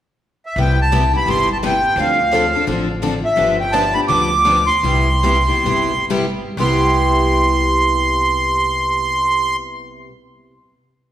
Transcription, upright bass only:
0.56 C2
1.26 G1
1.96 D2
2.67 A1
3.37 G1
4.09 D2
4.83 C2
5.64 G1
6.57 C2

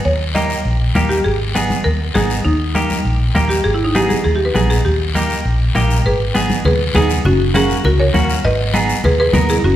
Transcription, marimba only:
0.05 C#5
0.35 D#5
1.09 G4
1.24 G#4
1.84 A#4
2.14 G#4
2.45 D#4
3.49 G4
3.64 G#4
3.74 E4
3.84 D#4
3.95 G4
4.09 G#4
4.24 G#4
4.35 G4
4.45 B4
4.55 G#4
4.70 G#4
4.85 G4
6.06 G#4 B4
6.65 G#4 B4
6.95 D#4 G#4
7.25 C#4 F#4
7.55 C#4 G#4
7.85 F#4 A#4
8.00 A#4 C#5
8.45 B4 D#5
9.05 G#4 B4
9.20 G#4 B4
9.50 E4 G#4
9.64 C#4 F#4

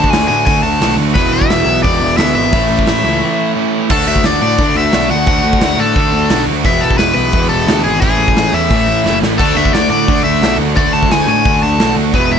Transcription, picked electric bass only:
Already playing: D2
0.14 D2
0.30 A2
0.47 D3
0.63 D2
0.80 B1
0.98 D2
1.16 E1
1.32 E1
1.49 E1
1.66 B1
1.85 E2
2.01 E1
2.18 D2
2.35 G#1
2.53 A1
2.70 A1
2.87 A1
3.05 C#2
3.91 D2
4.07 D2
4.25 D2
4.42 A2
4.59 D3
4.75 D2
4.93 B1
5.10 D2
5.27 D2
5.44 D2
5.61 D2
5.78 A2
5.96 D3
6.13 D2
6.30 B1
6.47 D2
6.65 E1
6.83 E1
6.99 E1
7.16 B1
7.34 E2
7.50 E1
7.67 D2
7.85 G#1
8.02 A1
8.19 A1
8.36 A1
8.53 E2
8.71 A2
8.87 A1
9.04 F#1
9.22 A1
9.40 D2
9.56 D2
9.73 D2
9.90 A2
10.09 D3
10.24 D2
10.42 B1
10.58 D2
10.77 D2
10.94 D2
11.10 D2
11.28 A2
11.46 D3
11.62 D2
11.79 B1
11.96 D2
12.14 E1
12.31 E1

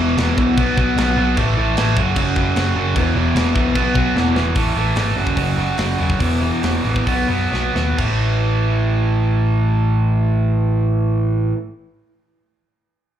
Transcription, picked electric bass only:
Already playing: E1
0.17 E1
0.38 B1
0.58 B1
0.78 B1
0.96 B1
1.17 B1
1.38 A1
1.57 A1
1.78 A1
1.97 F#1
2.16 F#1
2.36 F#1
2.56 F#1
2.76 F#1
2.96 E1
3.15 E1
3.35 E1
3.56 B1
3.76 B1
3.95 B1
4.16 E1
4.35 E1
4.56 A1
4.77 A1
4.96 G#1
5.17 F#1
5.37 F#1
5.58 F#1
5.79 F#1
6.00 E1
6.20 E1
6.63 E1
6.85 A1
7.07 B1
7.30 F#2
7.52 B1
7.75 D#2
7.99 A1

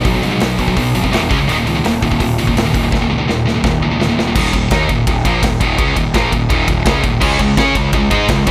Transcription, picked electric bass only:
0.05 B1
0.23 G#2
0.42 B1
0.59 B1
0.77 B1
0.95 G#1
1.12 E1
1.31 C#2
1.48 D#1
1.66 C#2
1.85 D#1
2.02 D#1
2.20 D#1
2.37 C#2
2.55 D#1
2.75 D#1
2.92 D#1
3.09 C#2
3.26 D#1
3.45 D#1
3.64 D#1
3.81 C#2
3.99 D#1
4.18 D#1
4.36 D#1
4.53 D#1
4.71 D#2
4.89 D#1
5.07 D#1
5.25 A#1
5.43 D#1
5.60 D#1
5.79 C#2
5.96 D#1
6.14 A#1
6.32 D#1
6.50 D#1
6.68 D#1
6.86 C#2
7.04 D#1
7.22 C#2
7.39 C#2
7.57 C#3
7.75 C#2
7.94 C#2
8.11 G#2
8.29 C#2
8.47 C#2

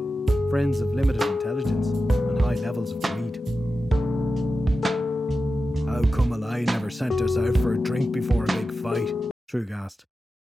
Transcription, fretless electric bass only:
0.28 F#1
1.65 G#1
2.10 B1
3.47 A#1
3.92 B1
5.29 C#2
5.74 D2
7.10 F1

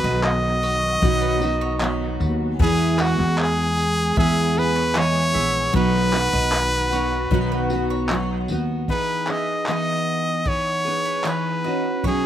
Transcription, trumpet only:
Already playing: B4
0.24 D#5
2.62 G#4
3.01 F#4
3.40 G#4
4.19 G#4
4.58 B4
4.98 C#5
5.76 B4
8.91 B4
9.30 D#5
9.69 D#5
10.48 C#5
11.27 B4
12.07 G#4

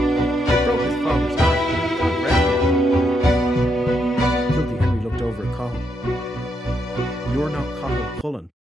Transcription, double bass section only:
0.19 B1
0.49 B1
0.79 B1
1.10 B1
1.40 E2
1.71 E2
2.01 E2
2.31 E2
2.62 E2
2.93 E2
3.25 B1
3.57 B1
3.88 B1
4.19 B1
4.51 B1
4.82 B1
5.13 B1
5.43 B1
5.73 B1
6.04 B1
6.34 B1
6.65 B1
6.96 B1
7.26 B1
7.57 B1
7.87 B1

